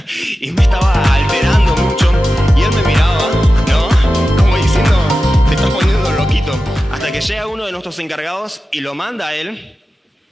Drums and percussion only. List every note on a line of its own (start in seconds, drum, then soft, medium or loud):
0.57 kick loud
0.57 closed hi-hat medium
0.81 kick medium
0.81 closed hi-hat medium
0.81 open hi-hat loud
0.94 closed hi-hat medium
1.05 kick loud
1.05 snare loud
1.05 clap loud
1.05 closed hi-hat medium
1.18 snare medium
1.29 open hi-hat loud
1.29 open hi-hat medium
1.42 snare soft
1.42 closed hi-hat medium
1.52 kick loud
1.52 closed hi-hat loud
1.52 closed hi-hat medium
1.66 snare medium
1.66 clap soft
1.76 snare soft
1.76 closed hi-hat medium
1.76 open hi-hat loud
1.90 closed hi-hat medium
2.01 kick loud
2.01 snare loud
2.01 clap loud
2.01 closed hi-hat medium
2.24 closed hi-hat medium
2.24 open hi-hat loud
2.37 closed hi-hat medium
2.48 kick loud
2.48 closed hi-hat medium
2.61 snare soft
2.72 snare soft
2.72 closed hi-hat medium
2.72 open hi-hat loud
2.85 closed hi-hat medium
2.96 kick loud
2.96 snare loud
2.96 clap loud
2.96 closed hi-hat medium
3.10 snare soft
3.19 closed hi-hat medium
3.19 open hi-hat loud
3.32 closed hi-hat medium
3.43 kick loud
3.43 closed hi-hat medium
3.56 snare medium
3.56 clap soft
3.67 kick medium
3.67 snare medium
3.67 closed hi-hat medium
3.67 open hi-hat loud
3.80 closed hi-hat medium
3.90 kick loud
3.90 snare loud
3.90 clap loud
3.90 closed hi-hat medium
4.15 closed hi-hat medium
4.15 open hi-hat loud
4.28 closed hi-hat medium
4.39 kick loud
4.39 closed hi-hat medium
4.39 tambourine medium
4.52 tambourine soft
4.62 kick medium
4.62 closed hi-hat medium
4.62 open hi-hat loud
4.62 high conga medium
4.75 closed hi-hat medium
4.75 tambourine medium
4.86 kick loud
4.86 snare loud
4.86 clap loud
4.86 closed hi-hat medium
4.86 tambourine medium
4.99 snare medium
4.99 tambourine soft
5.10 open hi-hat loud
5.10 open hi-hat medium
5.10 high conga medium
5.23 snare medium
5.23 closed hi-hat medium
5.23 tambourine medium
5.34 kick loud
5.34 closed hi-hat medium
5.34 tambourine medium
5.46 snare medium
5.46 clap soft
5.46 tambourine soft
5.46 high conga loud
5.57 snare soft
5.57 closed hi-hat medium
5.57 open hi-hat loud
5.70 closed hi-hat medium
5.70 tambourine medium
5.81 kick loud
5.81 snare loud
5.81 clap loud
5.81 closed hi-hat medium
5.81 tambourine medium
5.81 high conga medium
5.94 tambourine soft
6.05 closed hi-hat medium
6.05 open hi-hat loud
6.18 closed hi-hat medium
6.18 tambourine medium
6.18 high conga loud
6.29 kick loud
6.29 closed hi-hat medium
6.29 tambourine medium
6.42 snare soft
6.42 tambourine soft
6.53 snare medium
6.53 closed hi-hat medium
6.53 open hi-hat loud
6.53 high conga loud
6.66 closed hi-hat soft
6.66 tambourine medium
6.76 kick loud
6.76 snare loud
6.76 clap loud
6.76 closed hi-hat medium
6.76 tambourine medium
6.90 snare soft
6.90 tambourine soft
7.00 closed hi-hat medium
7.00 open hi-hat loud
7.00 high conga medium
7.13 closed hi-hat medium
7.13 tambourine medium
7.24 kick loud
7.24 closed hi-hat medium
7.24 tambourine medium
7.37 snare medium
7.37 clap soft
7.37 tambourine soft
7.37 high conga medium
7.48 kick medium
7.48 snare medium
7.48 closed hi-hat medium
7.48 open hi-hat loud
7.61 closed hi-hat medium
7.61 tambourine medium
7.72 kick loud
7.72 snare loud
7.72 clap loud
7.72 closed hi-hat medium
7.72 tambourine medium
7.72 high conga medium
7.85 tambourine soft
7.96 closed hi-hat medium
7.96 open hi-hat loud
8.08 closed hi-hat medium
8.08 tambourine medium
8.08 high conga medium